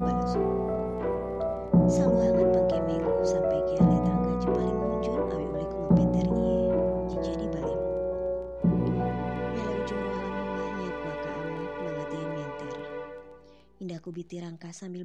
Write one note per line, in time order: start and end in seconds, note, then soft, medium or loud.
0.00 1.67 B1 soft
0.00 0.31 B3 medium
0.00 0.55 B3 soft
0.34 1.04 A3 soft
0.34 0.86 E4 soft
0.34 0.89 G4 soft
0.34 0.86 G4 soft
0.68 1.23 E5 soft
1.03 1.71 G3 soft
1.03 1.54 E4 soft
1.03 1.54 G4 soft
1.03 1.58 B4 soft
1.40 1.73 E5 soft
1.71 3.76 B1 soft
1.71 2.73 F#3 medium
2.06 2.59 A#3 soft
2.38 2.87 E4 soft
2.38 2.92 F#4 soft
2.38 2.87 A#4 soft
2.71 3.07 E3 soft
2.71 3.26 E5 soft
3.04 3.78 F#3 soft
3.04 3.60 E4 soft
3.04 3.60 A#4 soft
3.04 3.65 A#4 soft
3.44 3.80 E5 soft
3.78 5.89 B1 soft
3.78 4.48 B3 medium
4.15 4.69 B3 soft
4.47 5.20 A3 soft
4.47 4.99 D4 soft
4.47 5.03 F#4 soft
4.47 5.00 B4 soft
4.82 5.39 D5 soft
5.17 5.93 G3 soft
5.17 5.73 D4 soft
5.17 5.77 B4 soft
5.17 5.73 B4 soft
5.54 5.92 D5 soft
5.90 8.57 B1 soft
5.90 7.18 F#3 soft
6.30 6.98 A#3 soft
6.73 7.40 E4 soft
6.73 7.44 E4 soft
6.73 7.40 A#4 soft
7.15 7.63 E3 soft
7.15 7.91 C#5 soft
7.62 8.45 F#3 soft
7.62 8.39 E4 soft
7.62 8.39 A#4 soft
7.62 8.44 A#4 soft
8.12 8.62 C#5 soft
8.62 12.99 B1 soft
8.62 12.96 D3 soft
8.62 12.97 D4 soft
8.62 12.97 B4 soft
8.71 13.06 B2 soft
8.78 13.12 B3 soft
8.85 13.20 F#4 soft
8.92 13.26 B4 soft
9.00 13.34 F#5 soft